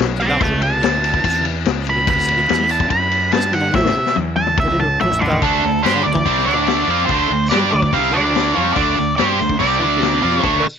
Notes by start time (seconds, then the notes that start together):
0.00 B1, snare
0.20 G5 C6, ride
0.41 C#2 E5 A5, kick, ride
0.62 A5, ride
0.83 D2, snare, ride
1.04 ride
1.14 kick
1.24 E2, kick, ride
1.45 ride
1.65 C#2, snare, ride
1.87 B5, ride
2.07 D2 B5, kick, ride
2.28 ride
2.49 E2, snare, ride
2.69 A5, ride
2.80 kick
2.90 F#2 B5, kick, ride
3.11 ride
3.32 G2 A5, snare, ride
3.53 F#5, ride
3.74 A2 E5, kick, snare
3.85 snare
3.97 muted fingered electric bass stroke
4.06 snare
4.16 E2, high tom
4.36 A5, high tom
4.47 mid tom
4.58 C#2 E5, kick
4.67 mid tom
4.79 A5, mid tom
5.00 A1 E5, mid tom
5.11 floor tom
5.20 A4 D5, floor tom
5.31 floor tom
5.42 D2 D3 A3 D4, kick, open hi-hat
5.64 D2 D3 A3
5.83 G2 G3 D4 G4 C5, snare, open hi-hat
6.03 D2 D3 A3 D5
6.15 kick
6.26 C2 C3 G3 C4, kick, open hi-hat
6.46 D2 D3 A3 D4 D5
6.67 snare, open hi-hat
6.88 F2 F3 C4 F4
7.06 D2 C5, kick, open hi-hat
7.11 D3 A3 D4
7.30 D2 D3 A3
7.50 G2 G3 D4 G4 D5, snare, open hi-hat
7.71 D2 D3 A3 D5
7.82 kick
7.93 C2 C3 G3 C4 F5, kick, open hi-hat
8.13 D2 D3 A3 D4 D5
8.35 snare, open hi-hat
8.55 F2 F3 C4 F4 C#5
8.73 D2 D3 A3 D4 D5, kick, open hi-hat
8.96 D2 D3 A3
9.16 G2 G3 D4 G4 C5, snare, open hi-hat
9.40 D2 D3 A3
9.49 kick
9.59 C2 C3 G3 C4 D5, kick, open hi-hat
9.80 D2 D3 A3 D4
10.02 snare, open hi-hat
10.22 F2 F3 C4 F4
10.39 D3 C#5
10.44 D2 A3 D4, kick, open hi-hat
10.65 D3